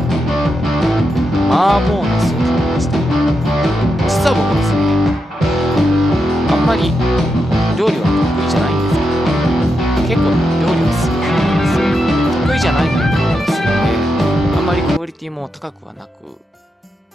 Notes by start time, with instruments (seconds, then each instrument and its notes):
0.08 fingered electric bass E1, distorted electric guitar E2 B2, snare, ride, tambourine
0.27 fingered electric bass D2, distorted electric guitar D3 A3 D4, ride
0.45 fingered electric bass E1, distorted electric guitar E2 B2, kick, ride
0.63 fingered electric bass D2, distorted electric guitar D3 A3 D4, ride
0.80 fingered electric bass A1, distorted electric guitar A2 E3 A3, snare, ride, tambourine
0.98 fingered electric bass E1, distorted electric guitar E2 B2, kick, ride
1.15 fingered electric bass E1, distorted electric guitar E2 B2, kick, ride
1.32 fingered electric bass G1, distorted electric guitar G2 D3 G3, kick, ride
1.51 snare, ride, tambourine
1.68 fingered electric bass B1, distorted electric guitar B2 F#3 B3, snare, ride
1.86 muted distorted electric guitar stroke, muted fingered electric bass stroke, kick, ride
2.02 fingered electric bass A1, distorted electric guitar A2 E3 A3, ride
2.22 fingered electric bass E1, distorted electric guitar E2 B2, snare, ride, tambourine
2.38 fingered electric bass E1, distorted electric guitar E2 B2 E3, kick, ride
2.56 fingered electric bass E1, distorted electric guitar E2 B2 E3, kick, ride
2.75 fingered electric bass E1, distorted electric guitar E2 B2, kick, ride
2.93 fingered electric bass E1, distorted electric guitar E2 B2, snare, ride, tambourine
3.09 fingered electric bass D2, distorted electric guitar D3 A3 D4, snare, ride
3.28 fingered electric bass E1, distorted electric guitar E2 B2, kick, ride
3.45 fingered electric bass D2, distorted electric guitar D3 A3 D4, ride
3.63 fingered electric bass A1, distorted electric guitar A2 E3 A3, snare, ride, tambourine
3.81 fingered electric bass E1, distorted electric guitar E2 B2, kick, ride
3.99 fingered electric bass G1, distorted electric guitar G2 D3 G3, kick, ride
4.17 kick, ride
4.34 snare, ride, tambourine
4.52 fingered electric bass A1, distorted electric guitar A2 E3 A3, kick, ride
4.69 fingered electric bass G1, distorted electric guitar G2 D3 G3, ride
4.88 ride
5.06 kick, clap
5.41 fingered electric bass E1, distorted electric guitar E2 B2 E3, kick, open hi-hat, crash, tambourine
5.59 open hi-hat, tambourine
5.75 fingered electric bass G1, distorted electric guitar G2 D3 G3, snare, open hi-hat, tambourine
5.95 open hi-hat, tambourine
6.11 fingered electric bass E1, distorted electric guitar E2 B2 E3, kick, open hi-hat, tambourine
6.29 open hi-hat, tambourine
6.45 fingered electric bass D2, distorted electric guitar D3 A3 D4, snare, open hi-hat, tambourine
6.57 snare
6.64 fingered electric bass E1, distorted electric guitar E2 B2 E3, kick, open hi-hat, tambourine
6.81 fingered electric bass E1, distorted electric guitar E2 B2, kick, open hi-hat, tambourine
6.99 fingered electric bass B1, distorted electric guitar B2 F#3 B3, open hi-hat
7.15 fingered electric bass E1, distorted electric guitar E2 B2, snare, open hi-hat, tambourine
7.34 fingered electric bass E1, distorted electric guitar E2 B2, open hi-hat, tambourine
7.51 fingered electric bass A1, distorted electric guitar A2 E3 A3, kick, open hi-hat, tambourine
7.69 muted distorted electric guitar stroke, muted fingered electric bass stroke, open hi-hat, tambourine
7.86 snare, open hi-hat, tambourine
7.97 snare
8.04 fingered electric bass G1, distorted electric guitar G2 D3 G3, kick, open hi-hat, tambourine
8.21 fingered electric bass E1, distorted electric guitar E2 B2 E3, kick, open hi-hat, tambourine
8.39 open hi-hat, tambourine
8.55 fingered electric bass G1, distorted electric guitar G2 D3 G3, snare, open hi-hat, tambourine
8.74 open hi-hat, tambourine
8.91 fingered electric bass E1, distorted electric guitar E2 B2 E3, kick, open hi-hat, tambourine
9.09 open hi-hat, tambourine
9.25 fingered electric bass D2, distorted electric guitar D3 A3 D4, snare, open hi-hat, tambourine
9.36 snare
9.44 fingered electric bass E1, distorted electric guitar E2 B2 E3, kick, open hi-hat, tambourine
9.61 fingered electric bass E1, distorted electric guitar E2 B2, kick, open hi-hat, tambourine
9.78 fingered electric bass B1, distorted electric guitar B2 F#3 B3, open hi-hat
9.96 fingered electric bass E1, distorted electric guitar E2 B2, snare, open hi-hat, tambourine
10.14 fingered electric bass G1, distorted electric guitar G2 D3 G3, kick, open hi-hat
10.32 fingered electric bass E1, distorted electric guitar E2 B2 E3, kick, open hi-hat
10.49 open hi-hat, tambourine
10.67 snare, open hi-hat, tambourine
10.77 snare
10.85 fingered electric bass A#1, distorted electric guitar A#2 F3 A#3, kick, open hi-hat, tambourine
11.02 fingered electric bass E1, distorted electric guitar E2 B2 E3, kick, open hi-hat
11.13 tambourine
11.20 lead electric guitar B4 E5, open hi-hat, tambourine
11.32 tambourine
11.37 fingered electric bass G1, distorted electric guitar G2 D3 G3, lead electric guitar B4 E5, snare, open hi-hat, tambourine
11.49 tambourine
11.54 kick, open hi-hat
11.59 lead electric guitar D5 G5
11.64 kick
11.71 fingered electric bass E1, distorted electric guitar E2 B2 E3, kick, open hi-hat, tambourine
11.76 lead electric guitar D5 G5
11.90 lead electric guitar E5, kick, open hi-hat, tambourine
12.07 fingered electric bass D2, distorted electric guitar D3 A3 D4, snare, open hi-hat, tambourine
12.17 snare
12.25 fingered electric bass E1, distorted electric guitar E2 B2 E3, open hi-hat, tambourine
12.36 tambourine
12.43 fingered electric bass E1, distorted electric guitar E2 B2, lead electric guitar G5, kick, open hi-hat
12.54 tambourine
12.60 fingered electric bass B1, distorted electric guitar B2 F#3 B3, lead electric guitar E5, open hi-hat, tambourine
12.70 tambourine
12.77 fingered electric bass E1, distorted electric guitar E2 B2, snare, open hi-hat, tambourine
12.82 lead electric guitar D5
12.89 tambourine
12.95 fingered electric bass E1, distorted electric guitar E2 B2, lead electric guitar G5, kick, open hi-hat
13.04 kick
13.12 fingered electric bass A1, distorted electric guitar A2 E3 A3, kick, open hi-hat, tambourine
13.16 lead electric guitar E5
13.30 muted fingered electric bass stroke, muted distorted electric guitar stroke, kick, open hi-hat, tambourine
13.35 lead electric guitar D5
13.47 snare, open hi-hat, tambourine
13.52 lead electric guitar G4
13.58 snare, tambourine
13.64 fingered electric bass G1, distorted electric guitar G2 D3 G3, open hi-hat, tambourine
13.82 fingered electric bass E1, distorted electric guitar E2 B2 E3, kick, open hi-hat
13.93 tambourine
14.01 open hi-hat, tambourine
14.17 fingered electric bass G1, distorted electric guitar G2 D3 G3, snare, open hi-hat, tambourine
14.27 tambourine
14.36 kick, open hi-hat
14.45 kick
14.53 fingered electric bass E1, distorted electric guitar E2 B2 E3, kick, open hi-hat, tambourine
14.71 kick, open hi-hat, tambourine
14.87 fingered electric bass D2, distorted electric guitar D3 A3 D4, snare, open hi-hat, tambourine